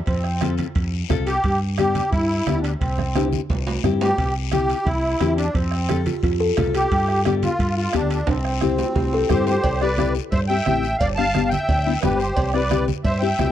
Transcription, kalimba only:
5.89 5.97 G4 medium
6.07 6.23 F4 medium
6.24 6.39 F4 medium
6.40 6.64 A4 medium
8.62 8.79 E4 medium
8.78 8.95 G4 medium
8.96 9.13 G4 medium
9.14 9.31 A4 medium
9.30 9.62 G4 medium

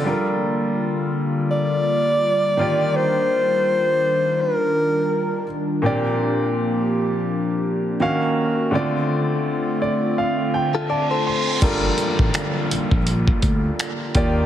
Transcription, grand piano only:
0.04 2.54 G3 medium
0.04 2.54 D4 medium
0.04 2.55 F4 medium
0.04 2.55 A4 medium
0.08 2.56 A#4 medium
2.57 5.43 D#3 medium
2.57 5.43 A#3 medium
2.57 5.44 F4 medium
2.57 5.44 G4 medium
2.61 5.45 D5 medium
5.82 7.96 A#2 medium
5.82 7.96 A#3 medium
5.82 7.97 C4 medium
5.82 7.97 G4 medium
5.86 7.98 D5 medium
8.00 8.73 D#3 medium
8.00 8.73 A#3 medium
8.00 8.73 C#4 medium
8.00 8.73 F#4 medium
8.00 8.74 F5 medium
8.71 11.57 D3 medium
8.71 11.58 A3 medium
8.71 11.58 C4 medium
8.71 11.59 F4 medium
8.75 9.80 D5 medium
9.82 10.15 D5 medium
10.18 10.51 F5 medium
10.54 10.87 G5 medium
10.90 11.24 A5 medium
11.27 11.60 C6 medium
11.62 12.98 G3 medium
11.62 12.98 D4 medium
11.62 12.98 F4 medium
11.62 12.99 A4 medium
11.62 12.99 A#4 medium
14.15 14.46 D#3 medium
14.15 14.46 A#3 medium
14.15 14.46 F4 medium
14.15 14.46 G4 medium
14.15 14.46 D5 loud

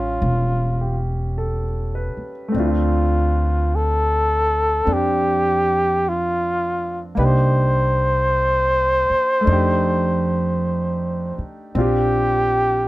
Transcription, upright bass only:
0.00 0.17 A1 medium
0.22 2.12 E1 medium
2.17 muted upright bass stroke soft
2.54 4.83 D2 medium
4.87 7.13 F2 medium
7.17 9.05 C2 medium
9.10 muted upright bass stroke soft
9.47 11.34 F2 medium
11.38 muted upright bass stroke soft
11.75 12.88 A#1 medium

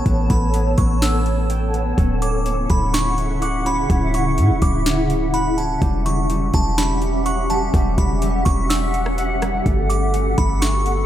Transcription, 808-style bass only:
0.06 0.29 A1 loud
0.30 0.76 A1 loud
0.78 1.94 A1 loud
1.98 2.67 D1 loud
2.70 3.86 D1 loud
3.90 4.39 D1 loud
4.38 4.51 A2 loud
4.50 4.61 D1 loud
4.62 5.78 D1 loud
5.82 6.51 E1 loud
6.54 7.70 E1 loud
7.74 7.97 E1 loud
7.98 8.44 E1 loud
8.46 9.62 E1 loud
9.66 10.35 G1 loud
10.38 11.05 G1 loud

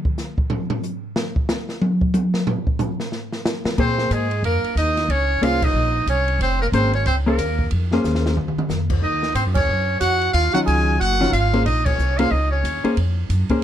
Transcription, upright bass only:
3.65 muted upright bass stroke soft
3.78 4.10 A#2 medium
4.10 4.42 G#2 medium
4.43 4.62 F2 medium
4.63 muted upright bass stroke soft
4.75 5.08 D#2 medium
5.08 5.40 C#2 medium
5.41 5.73 C2 medium
5.73 6.05 A#1 medium
6.06 6.38 C2 medium
6.39 6.71 F1 medium
6.72 7.04 G#1 medium
7.06 7.38 C#2 medium
7.38 7.70 D#2 medium
7.72 8.03 F2 medium
8.04 8.36 D#2 medium
8.37 8.56 C#2 medium
8.56 muted upright bass stroke soft
8.69 9.01 F2 medium
9.02 9.34 D#2 medium
9.35 9.46 G#2 medium
9.46 9.57 F#2 medium
9.58 9.68 D#2 medium
9.69 10.00 F#2 medium
10.01 10.33 F2 medium
10.34 10.52 D#2 medium
10.54 muted upright bass stroke soft
10.67 10.98 C#2 medium
10.99 11.31 F#1 medium
11.32 11.64 G#1 medium
11.65 11.97 A#1 medium
11.98 12.30 C2 medium
12.31 12.63 C#2 medium
12.63 12.82 D#2 medium
12.84 muted upright bass stroke soft
12.97 13.28 F2 medium
13.29 13.48 F#2 medium
13.49 muted upright bass stroke soft

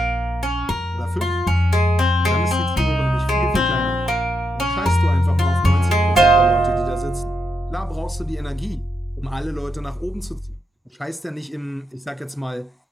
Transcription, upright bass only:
0.00 0.62 A#1 medium
0.69 1.43 F2 medium
1.47 2.71 F2 medium
2.76 3.51 C2 loud
3.54 4.79 A#1 medium
4.86 5.60 F2 medium
5.64 6.11 F2 loud
6.16 10.51 F1 medium

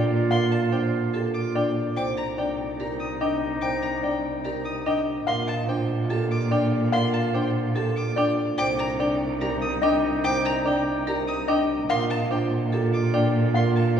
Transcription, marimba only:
0.00 0.16 D4 medium
0.31 0.58 A#4 medium
0.73 0.99 D4 medium
1.14 1.41 A4 medium
1.56 1.82 D4 medium
1.97 2.24 C5 medium
2.38 2.65 D4 medium
2.80 3.06 A#4 medium
3.21 3.48 D4 medium
3.62 3.89 C5 medium
4.04 4.30 D4 medium
4.45 4.72 A#4 medium
4.86 5.13 D4 medium
5.28 5.54 A#4 medium
5.69 5.96 D4 medium
6.10 6.37 A4 medium
6.52 6.79 D4 medium
6.93 7.20 A#4 medium
7.34 7.61 D4 medium
7.76 8.03 A4 medium
8.17 8.44 D4 medium
8.59 8.86 C5 medium
9.00 9.27 D4 medium
9.42 9.68 A#4 medium
9.83 10.10 D4 loud
10.24 10.51 C5 medium
10.66 10.92 D4 medium
11.07 11.34 A#4 medium
11.48 11.75 D4 loud
11.90 12.17 A#4 medium
12.31 12.58 D4 medium
12.72 12.99 A4 medium
13.14 13.41 D4 medium
13.55 13.82 A#4 medium

